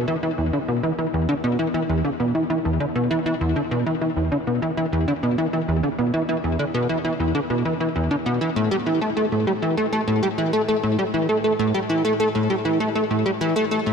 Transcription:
analog synth bass
0.08 E3
0.23 E3
0.38 E2
0.53 D3
0.68 B2
0.83 E3
0.99 E3
1.14 E2
1.29 D3
1.44 B2
1.59 E3
1.74 E3
1.89 E2
2.05 D3
2.20 B2
2.35 E3
2.50 E3
2.65 E2
2.80 D3
2.96 B2
3.11 E3
3.26 E3
3.41 E2
3.56 D3
3.71 B2
3.86 E3
4.01 E3
4.17 E2
4.32 D3
4.47 B2
4.62 E3
4.77 E3
4.93 E2
5.08 D3
5.23 B2
5.38 E3
5.53 E3
5.68 E2
5.83 D3
5.99 B2
6.14 E3
6.29 E3
6.44 E2
6.59 D3
6.74 B2
6.89 E3
7.05 E3
7.20 E2
7.35 D3
7.50 B2
7.65 E3
7.80 E3
7.96 E2
8.11 D3
8.26 B2
8.41 E3
8.56 A2
8.71 G3
8.86 E3
9.02 A3
9.17 A3
9.32 A2
9.47 G3
9.62 E3
9.77 A3
9.93 A3
10.08 A2
10.23 G3
10.38 E3
10.53 A3
10.68 A3
10.84 A2
10.99 G3
11.14 E3
11.29 A3
11.44 A3
11.59 A2
11.74 G3
11.90 E3
12.05 A3
12.20 A3
12.35 A2
12.50 G3
12.65 E3
12.80 A3
12.95 A3
13.11 A2
13.26 G3
13.41 E3
13.56 A3
13.71 A3
13.86 A2

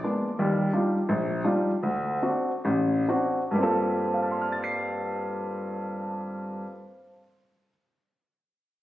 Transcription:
grand piano
0.03 G#3 A#3 B3 D4
0.39 D#2 G3
0.73 G3 D4 D#4 F4
1.09 A#1
1.44 G3 D4 D#4 F4
1.83 D2
2.22 C4 D4 F#4
2.65 A1
3.08 C4 D4 F#4
3.51 G2 G3
3.56 A#3 C4
3.61 F4 A4
4.07 C5
4.14 F5
4.22 A5
4.31 C6
4.41 F6
4.52 A6
4.64 C7

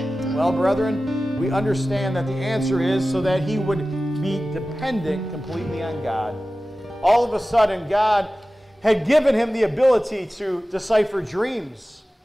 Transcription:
steel-string acoustic guitar
Already playing: A2 A3 C4 D4 C5
0.19 C4
0.47 C5
0.77 C4
1.07 D4
1.37 C3
1.67 D#4
1.96 C4
2.27 G4
2.58 C4
2.90 D#4
3.22 D3
3.57 F#4
3.93 D4
4.30 A4
4.67 D#3
5.07 F#3
5.49 G2
5.54 G3
5.59 A#3
5.64 D4
5.70 A#4
6.78 A#4
6.84 D5
6.90 G5

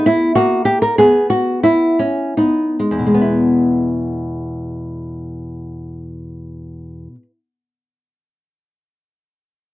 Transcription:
nylon-string guitar
Already playing: B3
0.06 E4
0.35 A#3 F#4
0.65 G4
0.82 A#4
0.98 B3 G#4
1.30 F#4
1.63 E4
1.99 C#4
2.37 B3 D#4
2.80 G#3
2.91 E2
2.99 B2
3.06 G#3
3.14 B3
3.21 E4

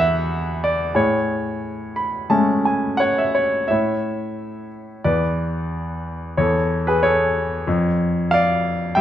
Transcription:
grand piano
Already playing: E2 B4 F#5
0.00 E5
0.64 D5
0.95 A2 G#4 C#5
1.96 B5
2.30 G#3 A3 C#4 A5
2.65 G#5
2.97 C#5 F#5
3.18 E5
3.35 C#5
3.68 A2 C#5 E5
5.04 E2 B4 D5
6.37 E2 A4 C#5
6.87 G#4 B4
7.03 A4 C#5
7.67 F2
8.31 D5 F5
8.95 G2 E5 G5

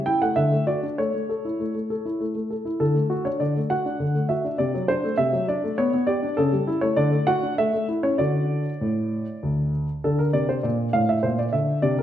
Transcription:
grand piano
0.06 E4 G5
0.22 A3 F#5
0.36 D3 E5
0.52 A3
0.67 F#4 D5
0.83 D4
0.98 A3 C#5
1.14 A3
1.29 A4
1.45 E4
1.60 A3
1.75 A3
1.90 A4
2.05 E4
2.21 A3
2.35 A3
2.50 A4
2.65 E4
2.80 D3 A4
2.95 A3
3.10 F#4
3.25 D4 C#5
3.40 D3 D5
3.56 A3
3.70 F#4 F#5
3.85 D4
4.00 D3
4.15 A3
4.29 F#4 E5
4.44 D4
4.58 C3 D5
4.74 F#3
4.88 D4 C5
5.04 A3
5.17 C3 E5
5.33 F#3
5.48 D4 D5
5.64 A3
5.78 B3 C#5
5.94 B3
6.07 G4 D5
6.23 D4
6.37 C#3 A4
6.53 G3
6.67 E4
6.81 A3 C#5
6.96 D3 D5
7.12 A3
7.27 F#4 F#5
7.43 D4
7.58 A3 E5
7.73 A3
7.88 E4
8.03 C#4 C#5
8.18 D3 D4 F#4 D5
8.81 A2
9.43 D2
10.04 D3 D4 A4
10.19 A#4
10.33 C3 D5
10.49 C5
10.63 A#2 D5
10.93 A2 F5
11.09 E5
11.23 A#2 C5
11.39 D5
11.53 D3 E5
11.82 C3 D4 D5
11.99 A#4

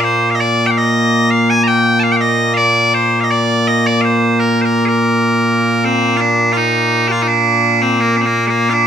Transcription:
bagpipes
Already playing: A#2 A#3
0.01 C5 F5
0.31 F5
0.35 D#5
0.40 D5
0.66 G5
0.71 F5
0.78 D#5
1.30 F5
1.50 G#5
1.63 A#5
1.67 G5
2.00 F5 A5
2.12 G5
2.16 F5
2.21 D#5
2.54 D5 F5
2.94 C5
3.20 D#5 F5
3.31 D5
3.68 D#5
3.87 D5
4.01 C5 F5
4.40 A#4
4.62 A#4 C5
4.86 G#4 A#4
5.85 C4
6.17 D4 F4
6.53 F4
6.57 D#4
7.08 F4 G4
7.22 D#4
7.28 D4
7.82 C4
8.01 A#3
8.17 D4
8.21 C4
8.26 A#3
8.47 G#3 A#3
8.70 D4 F4

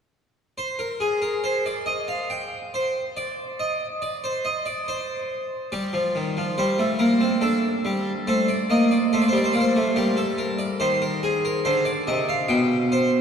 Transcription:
harpsichord
0.58 C5
0.79 A#4
1.00 G#4
1.22 A#4
1.44 C5
1.66 D5
1.86 D#5
2.08 F5
2.30 G5
2.74 C5
3.17 D5
3.60 D#5
4.02 D5
4.24 C5
4.45 D#5
4.66 D5
4.88 C5
5.72 G3 D5
5.93 F3
6.15 D#3
6.37 F3
6.58 G3 C5
6.79 A3
6.99 A#3 A#4
7.20 C4
7.41 D4 A4
7.85 G3
8.27 A3 C5
8.48 D5
8.70 A#3 D#5
8.91 D5
9.13 A3 C5
9.22 D5
9.28 C5
9.32 G3 D5
9.44 C5
9.53 A#3 D5
9.60 C5
9.76 A3
9.96 G3 A#4
10.17 A4
10.38 A#4
10.59 D5
10.80 D#3 C5
11.02 A#4
11.23 G#4
11.45 A#4
11.65 D3 C5
11.85 D5
12.07 C3 D#5
12.29 F5
12.49 B2 G5
12.92 C5

